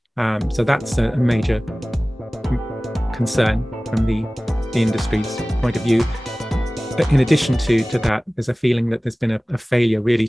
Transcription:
0.40 0.50 A1 medium
0.40 1.14 A3 medium
0.40 1.15 C4 medium
0.40 1.15 E4 medium
0.40 1.15 G4 medium
0.40 1.15 B4 medium
0.40 kick loud
0.40 closed hi-hat soft
0.67 0.76 A2 medium
0.80 0.88 A2 medium
0.80 closed hi-hat medium
0.80 high conga soft
0.92 1.10 A1 medium
0.92 kick loud
0.92 closed hi-hat soft
1.16 1.27 A2 medium
1.16 2.41 A3 medium
1.16 2.42 C4 medium
1.16 2.42 E4 medium
1.16 2.42 G4 medium
1.16 2.42 C5 medium
1.31 1.39 A2 medium
1.31 closed hi-hat medium
1.31 low conga medium
1.43 1.52 A1 medium
1.43 kick loud
1.43 closed hi-hat soft
1.68 1.78 A2 medium
1.68 low conga medium
1.82 1.95 A2 medium
1.82 closed hi-hat medium
1.94 2.03 A1 medium
1.94 kick loud
1.94 closed hi-hat soft
2.19 2.29 A2 medium
2.33 2.41 A2 medium
2.33 closed hi-hat medium
2.44 2.54 A1 medium
2.44 3.18 A3 medium
2.44 3.18 C4 medium
2.44 3.18 E4 medium
2.44 3.18 G4 medium
2.44 2.49 A4 medium
2.44 3.19 B4 medium
2.44 kick loud
2.44 closed hi-hat soft
2.59 2.67 G4 medium
2.70 2.79 A2 medium
2.84 2.92 A2 medium
2.84 closed hi-hat medium
2.95 3.13 A1 medium
2.95 3.06 A4 medium
2.95 kick loud
2.95 closed hi-hat soft
3.10 3.15 A4 medium
3.20 3.30 A2 medium
3.20 4.45 A3 medium
3.20 4.45 C4 medium
3.20 4.46 E4 medium
3.20 4.46 G4 medium
3.20 4.46 C5 medium
3.20 high conga medium
3.35 3.42 A2 medium
3.35 closed hi-hat medium
3.35 low conga medium
3.46 3.56 A1 medium
3.46 3.54 E5 medium
3.46 kick loud
3.46 closed hi-hat soft
3.72 3.81 A2 medium
3.72 3.79 A4 medium
3.86 3.99 A2 medium
3.86 3.90 A4 medium
3.86 closed hi-hat medium
3.97 4.07 A1 medium
3.97 4.08 E5 medium
3.97 kick loud
3.97 closed hi-hat soft
4.12 4.17 A4 loud
4.23 4.32 A2 medium
4.23 4.30 A4 medium
4.37 4.44 A2 medium
4.37 closed hi-hat medium
4.47 4.57 A1 medium
4.47 5.21 A3 medium
4.47 5.22 C4 medium
4.47 5.22 E4 medium
4.47 5.22 G4 medium
4.47 5.22 B4 loud
4.47 6.49 G5 medium
4.47 kick loud
4.47 closed hi-hat medium
4.47 shaker medium
4.63 shaker soft
4.73 4.83 A2 medium
4.73 open hi-hat loud
4.87 4.95 A2 medium
4.87 closed hi-hat medium
4.87 muted conga medium
4.87 high conga medium
4.87 shaker medium
4.99 5.17 A1 medium
4.99 kick loud
4.99 clap loud
4.99 closed hi-hat medium
4.99 shaker medium
5.13 shaker soft
5.23 5.34 A2 medium
5.23 6.48 A3 medium
5.23 6.48 C4 medium
5.23 6.49 E4 medium
5.23 6.49 G4 medium
5.23 6.49 C5 medium
5.23 open hi-hat loud
5.38 5.46 A2 medium
5.38 5.53 G4 medium
5.38 cross-stick medium
5.38 closed hi-hat medium
5.38 low conga medium
5.38 shaker medium
5.49 5.59 A1 medium
5.49 kick loud
5.49 closed hi-hat medium
5.49 shaker medium
5.63 cross-stick medium
5.63 shaker soft
5.75 5.84 A2 medium
5.75 open hi-hat loud
5.75 muted conga medium
5.75 low conga medium
5.89 6.02 A2 medium
5.89 closed hi-hat medium
5.89 shaker medium
6.00 6.10 A1 medium
6.00 kick loud
6.00 clap loud
6.00 closed hi-hat medium
6.00 shaker medium
6.14 cross-stick medium
6.14 shaker soft
6.26 6.35 A2 medium
6.26 6.35 B4 medium
6.26 open hi-hat loud
6.40 6.48 A2 medium
6.40 6.47 B4 medium
6.40 closed hi-hat medium
6.40 muted conga soft
6.40 shaker medium
6.50 6.61 A1 medium
6.50 7.25 A3 medium
6.50 7.25 C4 medium
6.50 7.25 E4 medium
6.50 7.25 G4 medium
6.50 6.68 B4 medium
6.50 7.26 B4 loud
6.50 8.09 F#5 medium
6.50 kick loud
6.50 closed hi-hat soft
6.50 shaker medium
6.66 shaker soft
6.77 6.86 A2 medium
6.77 open hi-hat loud
6.91 6.98 A2 medium
6.91 closed hi-hat medium
6.91 muted conga soft
6.91 shaker medium
7.02 7.20 A1 medium
7.02 kick loud
7.02 clap loud
7.02 closed hi-hat soft
7.02 shaker soft
7.17 shaker soft
7.27 7.37 A2 medium
7.27 8.09 A3 medium
7.27 8.09 C4 medium
7.27 8.09 E4 medium
7.27 8.09 G4 medium
7.27 8.09 C5 medium
7.27 open hi-hat loud
7.27 high conga medium
7.42 7.49 A2 medium
7.42 7.51 D5 medium
7.42 cross-stick medium
7.42 closed hi-hat medium
7.42 low conga loud
7.42 shaker medium
7.53 7.62 A1 medium
7.53 7.62 D5 medium
7.53 kick loud
7.53 closed hi-hat soft
7.53 shaker soft
7.67 7.75 D5 medium
7.67 muted slap bass stroke soft
7.67 cross-stick medium
7.67 open hi-hat medium
7.67 shaker soft
7.78 7.88 A2 medium
7.78 open hi-hat loud
7.92 8.05 A2 medium
7.92 closed hi-hat medium
7.92 shaker medium
8.04 8.09 A1 medium
8.04 kick loud
8.04 clap loud
8.04 closed hi-hat medium
8.04 shaker medium

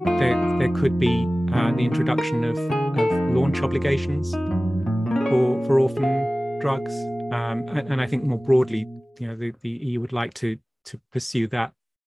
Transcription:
0.05 1.55 F2 medium
0.05 0.41 F3 soft
0.05 1.54 A3 soft
0.05 0.30 D#4 soft
0.05 0.68 F4 medium
0.31 1.18 D#4 medium
0.42 1.53 F3 medium
1.06 1.54 A4 soft
1.55 1.92 C3 medium
1.55 1.91 D#3 soft
1.55 3.10 A#3 soft
1.55 2.56 D#4 soft
1.92 2.95 D#3 medium
2.18 2.71 A#4 loud
2.57 3.10 D#4 soft
2.70 2.96 C#3 medium
2.70 2.87 G#4 medium
2.96 3.10 D#3 medium
2.96 5.06 A4 medium
3.10 4.50 F2 medium
3.10 3.52 F3 soft
3.10 5.03 C4 soft
3.10 4.32 D#4 soft
3.54 5.03 F3 medium
4.33 5.03 D#4 soft
4.51 4.86 F#2 medium
4.86 5.05 A2 medium
5.06 8.97 A#2 medium
5.11 9.02 A#3 soft
5.16 5.97 C#4 soft
5.21 5.97 G#4 soft
5.26 5.96 C#5 medium
5.97 9.32 G#4 medium
6.03 9.32 F5 medium

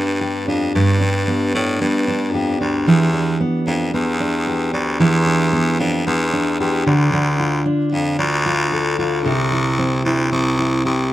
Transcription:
0.00 0.44 G2 loud
0.00 0.74 G2 medium
0.00 1.27 B3 medium
0.00 0.47 D4 medium
0.21 2.34 G4 medium
0.48 0.72 F2 medium
0.48 1.01 D4 medium
0.75 1.51 G2 loud
0.75 2.88 G2 medium
1.01 1.54 D4 medium
1.28 1.81 B3 medium
1.54 1.79 A2 loud
1.54 2.07 D4 medium
1.81 2.35 G2 loud
1.81 3.40 B3 medium
2.08 2.60 D4 medium
2.34 2.58 F2 medium
2.34 4.46 G4 medium
2.61 2.85 D2 medium
2.61 3.13 D4 medium
2.87 3.38 E2 loud
2.87 4.99 E3 medium
3.13 3.67 D4 medium
3.40 3.93 B3 medium
3.67 3.92 F2 medium
3.67 4.20 D4 medium
3.94 4.70 E2 loud
3.94 5.52 B3 medium
4.20 4.73 D4 medium
4.47 6.59 G4 medium
4.73 4.98 D2 medium
4.73 5.26 D4 medium
5.00 5.76 E2 loud
5.00 6.86 E3 medium
5.26 5.80 D4 medium
5.53 6.06 B3 medium
5.80 6.04 F2 loud
5.80 6.33 D4 medium
6.07 6.56 E2 loud
6.07 6.93 B3 medium
6.33 7.39 D4 medium
6.60 6.84 E2 loud
6.60 6.93 G4 medium
6.86 7.62 D2 loud
6.86 7.12 D3 medium
7.13 9.25 D3 medium
7.40 7.91 F4 medium
7.66 8.18 D4 medium
7.92 8.17 F2 medium
7.92 8.45 F4 medium
8.19 8.95 D2 loud
8.19 9.32 D4 medium
8.46 8.98 F4 medium
8.72 9.31 A4 medium
8.98 9.26 D2 medium
8.98 9.32 F4 medium
9.25 10.01 C2 loud
9.25 11.13 C3 medium
9.52 10.05 E4 medium
9.79 10.32 C4 medium
10.05 10.30 D2 loud
10.05 10.59 E4 medium
10.32 10.82 C2 loud
10.32 11.13 C4 medium
10.59 11.12 E4 medium
10.85 11.10 C2 loud
10.85 11.13 G4 medium

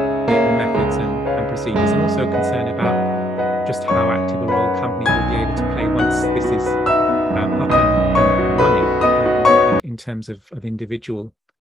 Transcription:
0.00 0.77 C#2 medium
0.00 0.30 C#4 loud
0.00 0.30 G#4 soft
0.00 0.31 C#5 soft
0.00 0.31 E5 medium
0.28 0.76 A#3 medium
0.28 0.73 G#4 soft
0.28 0.73 C#5 soft
0.28 0.73 E5 medium
0.75 1.24 C#2 medium
0.75 1.74 G#3 medium
1.25 1.74 B4 soft
1.25 1.74 C#5 soft
1.25 1.75 F5 soft
1.74 2.28 F#2 medium
1.74 2.83 G#3 medium
2.33 2.81 B4 soft
2.33 2.81 D#5 soft
2.33 2.82 F#5 soft
2.82 3.89 F#3 medium
2.82 3.32 B4 soft
2.82 3.33 D#5 soft
2.82 3.33 F#5 soft
3.38 3.87 B4 soft
3.38 3.87 D#5 soft
3.38 3.88 F#5 soft
3.88 4.49 F#2 medium
3.88 4.46 C#5 medium
3.88 4.49 C#6 medium
4.48 5.04 A#4 soft
4.48 5.03 B4 soft
4.48 5.04 C#5 soft
4.48 5.05 F#5 soft
4.48 5.07 B5 medium
5.06 7.68 B1 medium
5.06 5.96 G#5 medium
5.06 6.00 G#6 medium
5.33 5.70 F#2 soft
5.57 5.93 B3 soft
5.80 6.14 D#4 soft
5.99 6.36 F#4 soft
5.99 6.82 F#5 medium
5.99 6.86 F#6 medium
6.23 6.58 B4 soft
6.44 6.78 F#4 medium
6.66 7.00 B4 medium
6.86 7.22 D#4 medium
6.86 7.69 E5 medium
6.86 7.73 E6 medium
7.08 7.43 B3 soft
7.30 7.64 F#2 soft
7.52 7.73 B3 medium
7.70 9.80 B1 medium
7.70 8.14 D#5 medium
7.70 8.16 D#6 medium
7.97 8.31 F#2 soft
8.15 8.52 B3 medium
8.15 8.57 C#5 medium
8.15 8.59 C#6 medium
8.38 8.73 F#4 medium
8.58 8.94 A4 medium
8.58 8.99 B4 medium
8.58 9.02 B5 medium
8.83 9.16 F#4 medium
9.01 9.38 B3 medium
9.01 9.44 D#5 medium
9.01 9.46 D#6 loud
9.26 9.61 F#4 medium
9.45 9.80 B3 medium
9.45 9.80 C#5 medium
9.45 9.80 C#6 loud
9.72 9.80 F#2 medium

